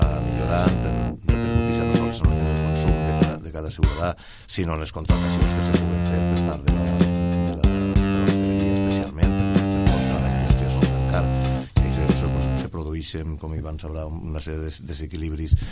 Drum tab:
CC |----------------|--------x-------|x---------------|--------------x-|
HH |x---x---x---x---|x---x-----------|--x-x-x-xxx-xxxx|xxx-xxxxxxxxxx--|
SD |----o-------o---|----o-----------|----o------oo---|----o-------o---|
BD |o-------o-----o-|--o-----o-------|o-o-------o-----|o-o-------o---o-|

CC |----------------|
HH |--x-x-x-xxx-xxxx|
SD |----o-------o--o|
BD |--o-------o-----|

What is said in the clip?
millorant, repercutís ja no sols en el consum de cada, de cada ciutadà, sinó en les contratacions que se puguen fer per part de l'hostaleria especialment, per, per contra la indústria sol tancar, i ahí se, se, se produeixen, com hi van saber, una sèrie de desequilibris